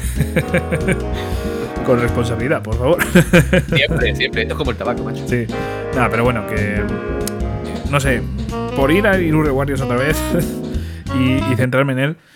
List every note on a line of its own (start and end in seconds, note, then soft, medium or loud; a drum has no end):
0.00 0.15 B1 medium
0.00 kick medium
0.15 0.47 D#2 medium
0.15 0.34 A3 soft
0.15 0.34 C4 soft
0.15 0.34 D#4 soft
0.15 0.34 G#4 medium
0.15 hi-hat pedal soft
0.15 ride medium
0.39 0.68 D#3 medium
0.39 0.68 F#3 medium
0.39 0.68 G#3 medium
0.39 0.68 B3 medium
0.48 0.79 E2 medium
0.48 kick soft
0.48 ride medium
0.71 1.02 D#3 medium
0.71 1.02 F#3 medium
0.71 1.01 G#3 medium
0.71 1.01 A#3 medium
0.80 1.11 B1 medium
0.80 0.98 G#3 medium
0.80 0.98 A#3 medium
0.80 0.99 D#4 soft
0.80 0.99 F#4 medium
0.80 kick soft
0.80 hi-hat pedal soft
0.80 ride medium
1.00 1.13 B2 medium
1.00 1.13 D#3 medium
1.00 1.13 F#3 medium
1.00 1.13 G#3 medium
1.00 ride medium
1.12 1.43 F#2 medium
1.12 1.32 B2 medium
1.12 1.32 D#3 medium
1.12 1.32 F#3 medium
1.12 1.32 G#3 medium
1.12 kick soft
1.32 1.65 D#3 medium
1.32 1.65 F#3 medium
1.32 1.65 G#3 medium
1.32 1.65 A#3 medium
1.32 kick medium
1.32 ride medium
1.44 1.63 E2 medium
1.44 1.62 G#3 soft
1.44 1.62 A#3 soft
1.44 1.63 D#4 soft
1.44 1.63 F#4 soft
1.44 hi-hat pedal medium
1.64 2.61 A#3 medium
1.64 2.41 C#4 medium
1.64 2.61 D#4 medium
1.64 2.61 F#4 medium
1.64 muted upright bass stroke soft
1.64 ride soft
1.76 2.07 D#2 medium
1.76 2.24 F#3 medium
1.76 2.24 A#3 soft
1.76 2.25 C#4 soft
1.76 2.25 F5 medium
1.76 kick soft
1.76 ride medium
1.86 snare soft
1.97 snare soft
2.07 2.39 F2 medium
2.07 kick soft
2.07 hi-hat pedal medium
2.07 ride medium
2.27 ride soft
2.40 2.71 G#2 medium
2.40 kick soft
2.40 ride medium
2.72 2.91 D#2 medium
2.72 kick soft
2.72 hi-hat pedal medium
2.72 ride medium
2.92 3.03 G#3 medium
2.92 3.03 A#3 soft
2.92 3.04 D#4 medium
2.92 3.04 F4 medium
2.92 muted upright bass stroke soft
2.92 ride soft
3.04 3.14 C#2 medium
3.04 kick soft
3.04 ride medium
3.14 3.25 A#1 soft
3.27 3.36 G#1 medium
3.37 3.68 C2 medium
3.37 kick soft
3.37 hi-hat pedal soft
3.37 ride medium
3.56 ride soft
3.68 3.99 A#1 medium
3.68 kick soft
3.68 ride medium
3.88 4.30 G#3 medium
3.88 4.30 A#3 medium
3.88 4.31 D#4 medium
3.88 4.31 F4 medium
3.88 kick soft
4.00 4.19 C#2 medium
4.00 kick soft
4.00 hi-hat pedal medium
4.00 ride medium
4.20 muted upright bass stroke soft
4.33 4.64 D#2 medium
4.33 4.51 A#3 soft
4.33 4.51 C#4 soft
4.33 4.51 E4 soft
4.33 4.52 G4 medium
4.33 kick soft
4.33 ride medium
4.65 4.96 E2 medium
4.65 kick soft
4.65 hi-hat pedal soft
4.65 ride medium
4.84 5.26 A#3 medium
4.84 5.26 C#4 medium
4.84 5.27 E4 medium
4.84 5.27 G4 medium
4.84 ride soft
4.96 5.28 C#2 medium
4.96 kick soft
4.96 ride medium
5.17 snare soft
5.28 5.59 A#1 medium
5.28 kick soft
5.28 hi-hat pedal medium
5.28 ride medium
5.49 5.80 D#3 medium
5.49 5.80 G3 medium
5.49 5.80 G#3 medium
5.49 5.80 C4 loud
5.49 snare medium
5.49 ride medium
5.60 5.91 G#1 medium
5.82 6.13 D#3 medium
5.82 6.13 G3 medium
5.82 6.13 G#3 medium
5.82 6.13 A#3 loud
5.92 6.11 C2 medium
5.92 kick soft
5.92 hi-hat pedal medium
5.92 ride medium
6.12 6.24 C3 medium
6.12 6.24 D#3 medium
6.12 6.26 G#3 medium
6.12 muted upright bass stroke soft
6.12 snare medium
6.24 6.56 D#2 medium
6.24 6.57 C3 medium
6.24 6.57 D#3 medium
6.24 6.57 G3 medium
6.24 kick soft
6.24 ride medium
6.56 6.87 G2 medium
6.56 6.88 A#3 medium
6.56 6.89 C4 soft
6.56 6.89 D#4 soft
6.56 6.89 G4 medium
6.56 kick soft
6.56 snare soft
6.56 hi-hat pedal medium
6.56 ride medium
6.76 6.88 C3 medium
6.76 6.88 D#3 medium
6.76 6.88 G#3 medium
6.76 kick medium
6.76 ride soft
6.88 6.99 A#2 medium
6.88 7.37 C#3 medium
6.88 7.37 F3 medium
6.88 7.37 G#3 medium
6.88 7.37 A#3 medium
6.88 kick soft
6.88 ride medium
6.99 7.09 G#2 medium
7.08 7.20 F2 medium
7.08 7.19 C4 medium
7.08 7.20 C#4 medium
7.08 7.20 F4 medium
7.08 7.20 G#4 medium
7.08 kick soft
7.20 7.51 G#2 medium
7.20 kick soft
7.20 hi-hat pedal medium
7.20 ride medium
7.40 7.85 A#2 medium
7.40 7.85 C#3 medium
7.40 7.85 F3 medium
7.40 7.85 G#3 medium
7.40 kick medium
7.40 ride medium
7.53 7.83 D#2 medium
7.63 snare medium
7.74 snare medium
7.84 8.15 F2 medium
7.84 snare medium
7.84 hi-hat pedal medium
8.04 8.16 G#2 medium
8.04 8.16 A#3 medium
8.04 8.16 C4 medium
8.04 8.16 D#4 medium
8.04 8.17 G4 medium
8.04 kick medium
8.04 crash medium
8.17 8.48 C2 medium
8.37 snare soft
8.48 8.80 A#1 medium
8.48 8.69 A#3 medium
8.48 kick soft
8.48 hi-hat pedal medium
8.48 ride medium
8.68 8.86 B3 medium
8.68 ride soft
8.81 9.12 G#1 medium
8.81 9.02 C4 medium
8.81 kick soft
8.81 ride soft
9.13 9.44 G1 medium
9.13 9.45 G#3 soft
9.13 9.45 A#3 soft
9.13 9.45 C4 soft
9.13 9.46 D#4 soft
9.13 9.46 G4 medium
9.13 kick soft
9.13 hi-hat pedal soft
9.13 ride medium
9.45 9.76 F#1 medium
9.45 kick soft
9.45 ride medium
9.77 10.08 A1 medium
9.77 kick soft
9.77 hi-hat pedal medium
9.77 ride medium
9.81 9.98 B3 medium
9.97 10.14 C#4 medium
9.97 ride soft
10.09 10.40 B1 medium
10.09 10.31 D#4 medium
10.09 kick soft
10.09 ride medium
10.30 10.71 A3 medium
10.30 10.71 B3 medium
10.30 10.71 C4 medium
10.30 10.72 D#4 medium
10.30 10.72 F#4 medium
10.41 10.72 D#2 medium
10.41 kick soft
10.41 hi-hat pedal soft
10.41 ride medium
10.62 snare soft
10.74 11.05 E2 medium
10.74 kick soft
10.74 ride medium
11.06 11.37 F#2 medium
11.06 11.29 C#4 medium
11.06 kick soft
11.06 hi-hat pedal medium
11.06 ride medium
11.26 11.39 D#4 medium
11.26 ride soft
11.37 11.64 G#2 medium
11.37 11.52 E4 medium
11.37 kick soft
11.37 ride medium
11.58 11.64 G#3 medium
11.58 11.64 A#3 medium
11.58 11.64 B3 medium
11.58 11.64 D#4 medium
11.58 11.64 F#4 medium
11.58 snare soft